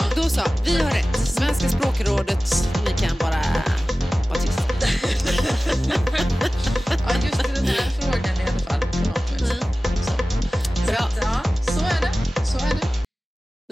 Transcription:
0.11 cross-stick, closed hi-hat
0.22 C2, open hi-hat, shaker
0.34 snare, closed hi-hat
0.45 F2, kick, cross-stick, closed hi-hat, shaker
0.57 closed hi-hat
0.68 F1 F3, open hi-hat, shaker
0.80 F2, cross-stick, snare, closed hi-hat
0.91 F3, kick, snare, closed hi-hat, shaker
1.03 F2, snare, closed hi-hat
1.14 F1 A#2, cross-stick, open hi-hat, shaker
1.26 closed hi-hat
1.37 F2, kick, closed hi-hat, shaker
1.49 F2, cross-stick, closed hi-hat
1.60 F1 F3, open hi-hat, shaker
1.72 F2, closed hi-hat
1.82 F3, kick, cross-stick, snare, closed hi-hat, shaker
1.95 closed hi-hat
2.06 C2, open hi-hat, shaker
2.18 cross-stick, closed hi-hat
2.28 F2, kick, closed hi-hat, shaker
2.40 snare, closed hi-hat
2.51 F1 F3, kick, cross-stick, open hi-hat, shaker
2.63 F2, snare, open hi-hat
2.74 F3, kick, snare, closed hi-hat, shaker
2.86 F2, cross-stick, closed hi-hat
2.97 F1 A#2, open hi-hat, shaker
3.09 snare, closed hi-hat
3.20 F2, kick, cross-stick, closed hi-hat, shaker
3.32 F2, closed hi-hat
3.43 F1 F2, snare, open hi-hat, shaker
3.55 D#3, cross-stick, snare, closed hi-hat
3.66 F2, kick, snare, closed hi-hat, shaker
3.77 closed hi-hat
3.89 F1, cross-stick, open hi-hat, shaker
4.01 F2, snare, closed hi-hat
4.12 F2, kick, closed hi-hat, shaker
4.24 closed hi-hat
4.34 F1 F3, cross-stick, open hi-hat, shaker
4.46 F2, snare, closed hi-hat
4.57 F3, kick, snare, closed hi-hat, shaker
4.69 F2, cross-stick, snare, closed hi-hat
4.80 F1 A#2, open hi-hat, shaker
4.92 snare, closed hi-hat
5.04 F2, kick, cross-stick, closed hi-hat, shaker
5.15 F2, closed hi-hat
5.26 F1 F3, open hi-hat, shaker
5.38 F2, cross-stick, closed hi-hat
5.49 F3, kick, snare, closed hi-hat, shaker
5.61 closed hi-hat
5.72 C2, cross-stick, open hi-hat, shaker
5.84 closed hi-hat
5.95 F2, kick, closed hi-hat, shaker
6.07 cross-stick, snare, closed hi-hat
6.18 F1 F3, open hi-hat, shaker
6.30 F2, snare, open hi-hat
6.41 F3, kick, cross-stick, snare, closed hi-hat, shaker
6.53 F2, closed hi-hat
6.64 F1 A#2, open hi-hat, shaker
6.75 cross-stick, snare, closed hi-hat
6.87 F2, kick, closed hi-hat, shaker
6.98 F2, closed hi-hat
7.09 A#1 F3, cross-stick, snare, open hi-hat, shaker
7.21 F2, snare, closed hi-hat
7.33 F3, kick, snare, closed hi-hat, shaker
7.44 cross-stick, closed hi-hat
7.55 C2, open hi-hat, shaker
7.67 snare, closed hi-hat
7.78 F2, kick, cross-stick, closed hi-hat, shaker
7.90 closed hi-hat
8.01 F1 F3, open hi-hat, shaker
8.13 F2, cross-stick, snare, closed hi-hat
8.24 F3, kick, snare, closed hi-hat, shaker
8.35 F2, snare, closed hi-hat
8.47 F1 A#2, cross-stick, open hi-hat, shaker
8.59 closed hi-hat
8.70 F2, kick, closed hi-hat, shaker
8.82 F2, cross-stick, closed hi-hat
8.93 F1 F3, open hi-hat, shaker
9.04 F2, closed hi-hat
9.15 F3, kick, cross-stick, snare, closed hi-hat, shaker
9.27 closed hi-hat
9.39 C2, open hi-hat
9.50 cross-stick, closed hi-hat
9.61 F2, kick, closed hi-hat, shaker
9.73 snare, closed hi-hat
9.84 F1 F3, kick, cross-stick, open hi-hat, shaker
9.96 F2, snare, open hi-hat
10.07 F3, kick, snare, closed hi-hat, shaker
10.19 F2, cross-stick, closed hi-hat
10.30 F1 A#2, open hi-hat, shaker
10.42 snare, closed hi-hat
10.53 F2, kick, cross-stick, closed hi-hat, shaker
10.65 F2, closed hi-hat
10.76 A#1 F3, snare, open hi-hat, shaker
10.87 F2, cross-stick, snare, closed hi-hat
10.99 F3, kick, snare, closed hi-hat, shaker
11.11 snare, closed hi-hat
11.22 F1, cross-stick, open hi-hat, shaker
11.33 snare, closed hi-hat
11.44 F2, kick, closed hi-hat, ride, shaker
11.56 closed hi-hat
11.68 F1 F3, cross-stick, open hi-hat, ride, shaker
11.79 F2, snare, closed hi-hat
11.90 F3, kick, snare, closed hi-hat, ride, shaker
12.02 F2, cross-stick, snare, closed hi-hat
12.13 F1 A#2, open hi-hat, ride, shaker
12.25 snare, closed hi-hat
12.36 F2, kick, cross-stick, closed hi-hat, ride, shaker
12.48 F2, closed hi-hat
12.59 F1 F3, open hi-hat, ride, shaker
12.71 F2, cross-stick, closed hi-hat
12.82 F3, kick, snare, closed hi-hat, ride, shaker
12.94 closed hi-hat

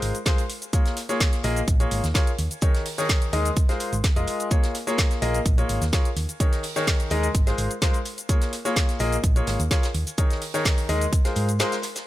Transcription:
Already playing: G#3 F4 G#4 A#4 C5
0.02 G#1, open hi-hat, shaker
0.15 closed hi-hat, cabasa
0.26 G#3 F4 G#4 A#4 C5, kick, snare, closed hi-hat, cabasa, shaker
0.38 closed hi-hat, cabasa
0.50 open hi-hat, shaker
0.62 closed hi-hat, cabasa
0.73 A#3 F4 G#4 A#4 C#5, kick, closed hi-hat, cabasa, shaker
0.86 snare, closed hi-hat, cabasa
0.97 snare, open hi-hat, shaker
1.09 A#3 F4 G#4 A#4 C#5, snare, closed hi-hat, cabasa
1.20 kick, snare, closed hi-hat, cabasa, shaker
1.33 snare, closed hi-hat, cabasa
1.44 A#1 A#3 F4 G#4 A#4 D#5, open hi-hat, shaker
1.56 closed hi-hat, cabasa
1.68 A#1, kick, closed hi-hat, cabasa, shaker
1.80 A#3 F4 G#4 A#4 C#5, closed hi-hat, cabasa
1.91 G#1, open hi-hat, shaker
2.04 D#2, snare, closed hi-hat, cabasa
2.14 F4 G#4 A#4 C#5, kick, snare, closed hi-hat, cabasa, shaker
2.27 closed hi-hat, cabasa
2.39 D#2, open hi-hat, shaker
2.51 closed hi-hat, cabasa
2.62 D#3 D#4 G#4 A#4 C#5, kick, closed hi-hat, cabasa, shaker
2.75 snare, closed hi-hat, cabasa
2.86 open hi-hat
2.98 D#3 D#4 G#4 A#4 C#5, snare, closed hi-hat, cabasa
3.09 kick, snare, closed hi-hat, cabasa, shaker
3.22 closed hi-hat, cabasa
3.33 D#2 G#3 D#4 G#4 A#4 D#5, open hi-hat, shaker
3.45 closed hi-hat, cabasa
3.57 kick, closed hi-hat, cabasa, shaker
3.69 G#3 F4 G#4 A#4 C5, snare, closed hi-hat, cabasa
3.80 open hi-hat, shaker
3.93 G#1, closed hi-hat, cabasa
4.04 kick, snare, closed hi-hat, cabasa, shaker
4.16 F1 G#3 F4 G#4 A#4 D#5, closed hi-hat, cabasa
4.28 open hi-hat, shaker
4.40 closed hi-hat, cabasa
4.51 A#3 F4 G#4 A#4 C#5, kick, closed hi-hat, cabasa, shaker
4.63 snare, closed hi-hat, cabasa
4.75 snare, open hi-hat, shaker
4.87 A#3 F4 G#4 A#4 C#5, snare, closed hi-hat, cabasa
4.98 kick, snare, closed hi-hat, cabasa, shaker
5.11 snare, closed hi-hat, cabasa
5.22 A#1 A#3 F4 G#4 A#4 D#5, open hi-hat, shaker
5.34 closed hi-hat, cabasa
5.46 A#1, kick, closed hi-hat, cabasa, shaker
5.58 A#3 F4 G#4 A#4 C#5, closed hi-hat, cabasa
5.69 G#1, open hi-hat, shaker
5.82 D#2, snare, closed hi-hat, cabasa
5.93 F4 G#4 A#4 C#5, kick, snare, closed hi-hat, cabasa, shaker
6.05 closed hi-hat, cabasa
6.16 D#2, open hi-hat, shaker
6.29 closed hi-hat, cabasa
6.40 D#3 D#4 G#4 A#4 C#5, kick, closed hi-hat, cabasa, shaker
6.52 snare, closed hi-hat, cabasa
6.63 open hi-hat
6.76 D#3 D#4 G#4 A#4 C#5, snare, closed hi-hat, cabasa
6.87 kick, snare, closed hi-hat, cabasa, shaker
7.00 closed hi-hat, cabasa
7.10 D#2 G#3 D#4 G#4 A#4 D#5, open hi-hat, shaker
7.23 closed hi-hat, cabasa
7.35 G#1, kick, closed hi-hat, cabasa, shaker
7.47 G#3 F4 G#4 A#4 C5, snare, closed hi-hat, cabasa
7.58 G#1, open hi-hat, shaker
7.71 closed hi-hat, cabasa
7.82 G#3 F4 G#4 A#4 C5, kick, snare, closed hi-hat, cabasa, shaker
7.93 closed hi-hat, cabasa
8.05 open hi-hat, shaker
8.18 closed hi-hat, cabasa
8.29 A#3 F4 G#4 A#4 C#5, kick, closed hi-hat, cabasa, shaker
8.41 snare, closed hi-hat, cabasa
8.53 snare, open hi-hat, shaker
8.65 A#3 F4 G#4 A#4 C#5, snare, closed hi-hat, cabasa
8.76 kick, snare, closed hi-hat, cabasa, shaker
8.88 snare, closed hi-hat, cabasa
8.99 A#1 A#3 F4 G#4 A#4 D#5, open hi-hat, shaker
9.12 closed hi-hat, cabasa
9.24 A#1, kick, closed hi-hat, cabasa, shaker
9.36 A#3 F4 G#4 A#4 C#5, closed hi-hat, cabasa
9.47 G#1, snare, open hi-hat, shaker
9.60 D#2, closed hi-hat, cabasa
9.71 F4 G#4 A#4 C#5, kick, snare, closed hi-hat, cabasa, shaker
9.83 snare, closed hi-hat, cabasa, shaker
9.94 D#2, closed hi-hat, open hi-hat
10.07 closed hi-hat, cabasa, shaker
10.18 D#3 D#4 G#4 A#4 C#5, kick, closed hi-hat, cabasa, shaker
10.30 snare, closed hi-hat, cabasa
10.42 open hi-hat
10.54 D#3 D#4 G#4 A#4 C#5, snare, closed hi-hat, cabasa
10.65 kick, snare, closed hi-hat, cabasa, shaker
10.78 open hi-hat, cabasa
10.89 D#2 G#3 D#4 G#4 A#4 D#5, open hi-hat, shaker
11.01 closed hi-hat, cabasa
11.13 kick, closed hi-hat, cabasa, shaker
11.25 G#3 F4 G#4 A#4 C5, snare, closed hi-hat, cabasa
11.36 G#2, open hi-hat, shaker
11.49 closed hi-hat, cabasa
11.59 G#3 F4 G#4 A#4 C5, snare, closed hi-hat, cabasa, shaker
11.72 snare, closed hi-hat, cabasa, shaker
11.82 snare, open hi-hat, shaker
11.96 snare, closed hi-hat, cabasa, shaker

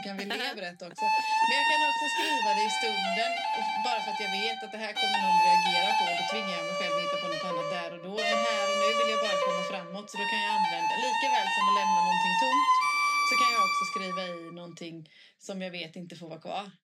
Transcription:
0.99 A5
1.31 A#5
2.01 A#5
2.42 A5
2.68 G5
3.05 F5
3.36 G5
3.43 A5
3.53 G5
3.61 A5
3.68 G5
3.75 A5
3.85 G5
3.91 A5
3.99 G5
4.07 A5
4.15 G5
4.96 G5
5.14 A#5
5.20 A5
5.65 G5
5.89 A5
5.98 G5
6.06 F5
6.17 G5
6.29 D5
7.31 D#5
7.40 D5
7.50 C5
7.60 D5
8.18 D#5
8.22 D#5 F5
8.32 D5
9.24 D#5
9.32 D5
9.41 C5
9.49 D5
10.15 A#5
10.49 A5
10.64 G5
10.78 A5
10.90 A#5
11.02 A5
11.13 A#5
11.23 A5
11.35 G5
11.46 A#5
11.61 C6
11.77 A5
12.11 A#5
12.52 C6
12.80 D6

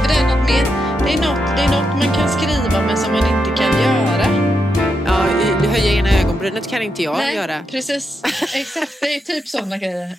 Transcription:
Already playing: G1 G3 A3 C4 D4 G4 C5
0.13 A#1 G3 A3 A#3 C4 D4 F4 A4 C5, ride
0.47 D3 F3 G3 A3 A#3 C4 D4 F4 A#4
0.64 D2 A#2 D3 G3 A#3 D4 F4 G4 A4, hi-hat pedal, ride
0.99 A#2 D3 G3 A#3 C4 D4 F4 G4, kick, ride
1.16 C2 G2 A#2 C3 F3 G3 A#3 C4 F4, ride
1.67 G2 C3 G3 A#3 F4, hi-hat pedal, ride
2.01 A2 D3 F3, snare, ride
2.05 A3 C4 D4 F4
2.17 F2 A#2 A3 D4 G4
2.52 D3 F3 A3 C4 D4 A4, kick
2.68 E2 A#2 A3 D4 G4, hi-hat pedal, ride
3.04 G3 A3 C4 D4 G4 C5, ride
3.20 D2 D3 A3 C4 G4, ride
3.55 G3 A3 C4 D4 G4 C5
3.71 A2 D3 G3 A3 C4 F4 G4, hi-hat pedal, ride
4.06 F3 A#3 D4 F4 A4 D5, snare, ride
4.22 G2 D3 G3 A#3 C4 F4 A4, ride
4.74 D2 G3 A#3 C4 E4 F4 A4 E5, hi-hat pedal, ride
5.07 G3 A#3 C4 F4 G4 A#4 F5, kick, crash
5.25 C2 C3 G3 A#3 F4
5.43 mid tom
5.60 mid tom
5.77 A#1 C3 G3 A#3 F4, snare, hi-hat pedal
6.11 F1 F2 C3 D3 E3 F3 G3 A3 C4 E4 A4, kick, snare, crash

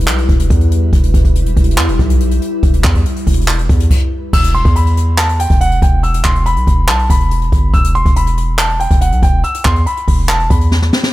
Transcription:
Already playing: G3 E4 B4
0.01 closed hi-hat
0.08 B1, clap, closed hi-hat
0.18 closed hi-hat
0.29 E1, kick, closed hi-hat
0.40 closed hi-hat
0.50 E2, kick, closed hi-hat
0.61 closed hi-hat
0.71 closed hi-hat
0.93 E1 G3 E4, kick, closed hi-hat
1.03 closed hi-hat
1.14 E1, kick, closed hi-hat
1.25 kick, closed hi-hat
1.35 closed hi-hat
1.46 closed hi-hat
1.57 E1, kick, closed hi-hat
1.64 closed hi-hat
1.71 closed hi-hat
1.78 E2, clap, closed hi-hat
1.88 E1, closed hi-hat
1.99 B1, kick, closed hi-hat
2.10 closed hi-hat
2.20 closed hi-hat
2.31 closed hi-hat
2.42 closed hi-hat
2.63 E1, kick, closed hi-hat
2.74 closed hi-hat
2.84 E2, kick, clap, closed hi-hat
2.95 kick, closed hi-hat
3.05 closed hi-hat
3.16 closed hi-hat
3.27 E1, kick, closed hi-hat, open hi-hat
3.34 closed hi-hat
3.41 closed hi-hat
3.48 clap, closed hi-hat
3.59 closed hi-hat
3.69 E2, kick, closed hi-hat
3.80 closed hi-hat
3.91 kick, crash
4.33 E1 E6, kick, crash
4.44 closed hi-hat
4.54 C6, closed hi-hat
4.65 E2, kick, closed hi-hat
4.76 B5, closed hi-hat
4.86 closed hi-hat
4.97 closed hi-hat
5.18 A5, clap, closed hi-hat
5.29 closed hi-hat
5.40 G5, closed hi-hat
5.50 E1, kick, closed hi-hat
5.61 F#5, closed hi-hat
5.71 closed hi-hat
5.82 E1 G5, kick, closed hi-hat
6.03 E6, closed hi-hat
6.14 closed hi-hat
6.25 E1 C6, kick, clap
6.35 closed hi-hat
6.46 B5, closed hi-hat
6.57 B1, closed hi-hat
6.67 E1, kick, closed hi-hat
6.88 B1 A5, clap, closed hi-hat
6.99 closed hi-hat
7.10 E1 B5, kick, closed hi-hat
7.20 closed hi-hat
7.31 closed hi-hat
7.42 closed hi-hat
7.52 G1, kick, closed hi-hat
7.74 E1 E6, kick, closed hi-hat
7.84 closed hi-hat
7.95 C6, closed hi-hat
8.06 E1, kick, closed hi-hat
8.16 B5, closed hi-hat
8.27 closed hi-hat
8.37 closed hi-hat
8.59 A5, clap, closed hi-hat
8.69 closed hi-hat
8.80 G5, closed hi-hat
8.91 E1, kick, closed hi-hat
9.01 F#5, closed hi-hat
9.12 B1, closed hi-hat
9.23 E1 G5, kick, closed hi-hat
9.44 E6, closed hi-hat
9.54 closed hi-hat
9.65 E2 C6, kick, clap
9.76 closed hi-hat
9.86 B5, closed hi-hat
9.97 closed hi-hat
10.08 E1, kick, open hi-hat
10.29 A5, clap, closed hi-hat
10.40 closed hi-hat
10.50 E2 B5, kick, closed hi-hat
10.61 closed hi-hat
10.72 snare
10.82 snare
10.93 snare
11.03 snare

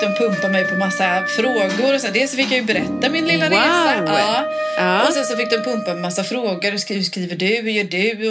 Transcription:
Already playing: D#2 D3 G3 C4 F4 D#5
0.31 D5, snare
0.64 A#1, brush sweep, snare
1.34 D4 G4
1.69 snare, hi-hat pedal
2.41 snare
2.72 D#2 A#2 D3
2.79 G3 C4 F4 D#5

